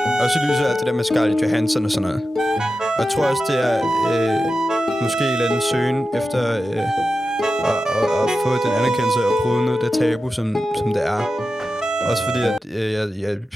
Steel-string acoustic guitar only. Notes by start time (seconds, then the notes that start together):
0.05 B2
0.49 A4
0.68 F#3
1.10 D#4
1.29 F#2
1.94 F#3
2.35 A4
2.56 A2
2.99 G4
3.18 E3
3.62 E4
3.83 E3
4.44 E3
4.88 G4
5.08 E2
5.50 G#4
5.71 E3
6.13 D4
6.34 B2
6.97 E3
7.39 G#4
7.59 E2
8.02 G#4
8.23 E3
8.66 D4
8.87 B2
9.30 A4
9.49 F#3
9.93 D#4
10.12 E2
10.55 G#4
10.77 E3
11.19 D4
11.38 B2
12.01 F#2
12.43 G#2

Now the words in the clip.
Også i lyset af det der med Scarlett Johansson og sådan noget. Og jeg tror også, det er øh, måske en eller anden søgen efter øh, at, at, at få den anerkendelse og bryde noget af det tabu, som, som det er. Også fordi, at øh, jeg, jeg,